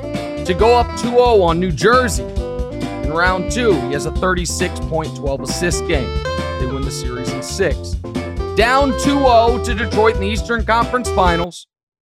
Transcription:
Already playing: A1
0.02 C4 D4 F4 A4 E5, closed hi-hat
0.14 D4 A4 C5 F5, snare, closed hi-hat, tambourine
0.26 C4 F4 A4 D5
0.37 D2, closed hi-hat
0.46 F2 C4, snare
0.58 E2 E3 B3 E4 G4 D5, kick, closed hi-hat, tambourine
0.81 kick, closed hi-hat
0.89 B3 E4 G4, snare
0.93 G2 E4 D5
1.03 B3 D4 G4 B4 E5, snare, closed hi-hat, tambourine
1.15 B3 E4 G4 B4
1.25 E2, kick, closed hi-hat
1.48 B1 B3 E4 G4 D5, kick, closed hi-hat, tambourine
1.70 E3, kick, closed hi-hat
1.81 B3 E4 G4 D5
1.92 E2 D4 G4 B4 E5, snare, closed hi-hat, tambourine
2.03 B3 E4 G4 D5
2.15 G#1 G3, kick, closed hi-hat
2.27 snare
2.36 G1 G2 B3 F4 G4 D5, kick, closed hi-hat, tambourine
2.59 kick, closed hi-hat
2.70 A1 B3 D4 F4 G4 D5, snare
2.81 D4 G4 B4 F5, snare, closed hi-hat, tambourine
2.92 B3 F4 G4 D5
3.03 G1, kick, closed hi-hat
3.15 B3, closed hi-hat
3.25 G2 B3 F4 G4 B4, kick, closed hi-hat, tambourine
3.30 D4
3.48 D2, kick, closed hi-hat
3.60 B3 D4 F4 G4 D5
3.70 D4 G4 B4 F5, snare, closed hi-hat, tambourine
3.75 F4
3.82 B3 F4 G4 D5
3.93 G2, closed hi-hat
4.06 C#2
4.15 C2 C3 B3 E4 G4 C5, kick, closed hi-hat, tambourine
4.37 kick, closed hi-hat
4.49 E2 B3 E4 G4 C5
4.59 E4 G4 B4 E5, snare, closed hi-hat, tambourine
4.72 B3 E4 G4 C5
4.82 C2, kick, closed hi-hat
4.94 closed hi-hat
5.04 C3 B3 E4 G4 C5, closed hi-hat, tambourine
5.26 G1, kick, closed hi-hat
5.38 B3 E4 G4 C5
5.48 B1 E4 G4 B4 E5, snare, closed hi-hat, tambourine
5.60 B3 E4 G4 D5
5.71 D#2 G4, kick, closed hi-hat
5.84 snare
5.94 D2 D3 C4 F4 A4 D5, kick, closed hi-hat, tambourine
6.16 kick, closed hi-hat
6.25 E2 C4 F4 A4 C5 D5
6.37 C4 F4 A4 D5, snare, closed hi-hat, tambourine
6.50 C4 F4 A4 B4
6.60 D2, kick, closed hi-hat
6.71 G#4
6.82 D3 C4 F4 A4 B4, kick, closed hi-hat, tambourine
7.04 A1, kick, closed hi-hat
7.16 C4 F4 A4 D5
7.26 C4 F4 A4 D5, snare, closed hi-hat, tambourine
7.31 F4
7.37 C4 F4 A4 D5
7.49 D2, closed hi-hat
7.61 F#2, snare
7.70 F2 C4 F4 A4 D5, kick, closed hi-hat, tambourine
7.93 kick, closed hi-hat
8.04 A2 C4 F4 A4 C5, snare
8.15 F2 C4 F4 A4 D5, snare, closed hi-hat, tambourine
8.26 C4 F4 A4 B4
8.37 F2 G4, kick, closed hi-hat
8.48 closed hi-hat
8.59 F3 C4 F4 A4 D5, kick, closed hi-hat, tambourine
8.81 C2, kick, closed hi-hat
8.89 C4 F4 A4 B4 C5, closed hi-hat
9.03 D2 C4 F4 A4 D5, snare, closed hi-hat, tambourine
9.15 C4 F4 A4 D5
9.26 F2, kick, closed hi-hat
9.33 G#4
9.47 E2 E3 D4 G4 B4 E5, kick, closed hi-hat, tambourine
9.70 kick, closed hi-hat
9.76 A4
9.81 F2 D4 G4 B4 E5, snare
9.91 D4 G4 B4 E5, snare, closed hi-hat, tambourine
10.03 D4 G4 B4 E5
10.14 E2, kick, snare, closed hi-hat
10.37 E3 D4 G4 B4 E5, kick, closed hi-hat, tambourine
10.59 B1, kick, closed hi-hat
10.70 D4 G4 B4 D5, closed hi-hat
10.81 D4 G4 B4 E5, snare, closed hi-hat, tambourine
10.92 D4 G4 B4 E5
11.04 E2 G4, open hi-hat
11.16 C#2, snare
11.26 C2 C3 C4 G4 A4 B4 E5, kick, closed hi-hat, tambourine

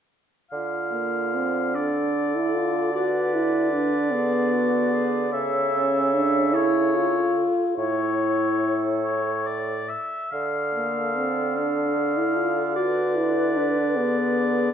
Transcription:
0.51 D3 F4 F5
0.92 A#3
1.35 C4
1.75 D4 A4 D5
2.36 E4
2.55 F4
2.95 F#4 B4 D5
3.34 E4
3.73 D4
4.11 B3 G#4 B4
4.53 F#4
4.92 G#4
5.32 C#3 A4 C#5 E5
5.73 C#4
6.14 D4
6.53 E4 A4 C#5
6.95 F4
7.77 A2 E4 A4 C#5
9.04 C#5
9.47 D5
9.89 E5
10.32 D3 A4 F5
10.75 A#3
11.16 C4
11.56 D4 A4 F5
12.17 E4
12.36 F4
12.76 F#4 B4 D5
13.16 E4
13.57 D4
13.96 B3 G#4

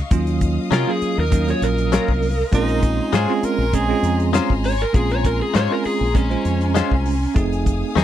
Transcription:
Already playing: D#5 F5
0.10 D#2 F#3 A#3 C#4 F4 D#6, kick, closed hi-hat
0.27 closed hi-hat
0.41 kick, closed hi-hat
0.71 C3 F#3 C#4 F4 A#4, snare, closed hi-hat
0.87 F#3 A#3 C#4 F4 G#4
1.02 muted fingered electric bass stroke, closed hi-hat
1.18 D#2 A#4
1.31 F#3 A#3 C#4 D#4, kick, closed hi-hat
1.47 F#3 A#3 C#4 F4 C#5, closed hi-hat
1.62 A#1 A#4, closed hi-hat
1.78 closed hi-hat
1.92 F#3 C#4 F4 A#4, snare, closed hi-hat
2.08 C2, kick
2.22 open hi-hat
2.40 snare
2.52 A#1 G#3 C4 C#4 D#4 F4 G#5 A#5 C6, kick, closed hi-hat
2.68 closed hi-hat
2.83 kick, closed hi-hat
3.13 G#2 G#3 C#4 F4 G#4 C5, snare, closed hi-hat
3.28 G#3 C4 C#4 F4
3.43 A#4, muted fingered electric bass stroke, closed hi-hat
3.58 A#1
3.73 G#3 C4 C#4 G#4, kick, closed hi-hat
3.89 G#3 C4 C#4 F4
4.03 F2, closed hi-hat
4.20 closed hi-hat
4.33 G#3 C#4 F4 C5, snare, closed hi-hat
4.50 G#1, kick
4.64 C#5, open hi-hat
4.80 A#4, snare, closed hi-hat
4.93 A#1 G#3 C4 C#4 F4 G#4, kick, closed hi-hat
5.10 C#5, snare, closed hi-hat
5.24 A#4, kick, closed hi-hat
5.42 G#4
5.54 G#2 G#3 C#4 F4 C5 C#5, snare, closed hi-hat
5.70 G#3 C4 C#4 F4 A#4
5.84 G#4, muted fingered electric bass stroke, open hi-hat
6.01 A#1
6.14 G#3 C4 C#4 G#4, kick, closed hi-hat
6.30 G#3 C#4 F4 C5, closed hi-hat
6.45 F2, closed hi-hat
6.61 closed hi-hat
6.75 G#3 C#4 F4 C5, snare, closed hi-hat
6.91 C2, kick
7.06 open hi-hat
7.35 F1 A3 C4 D#4 G#4 F5 D#6, kick, closed hi-hat
7.53 closed hi-hat
7.66 kick, closed hi-hat
7.96 D#2 A3 C4 D#4 G#4, snare, closed hi-hat

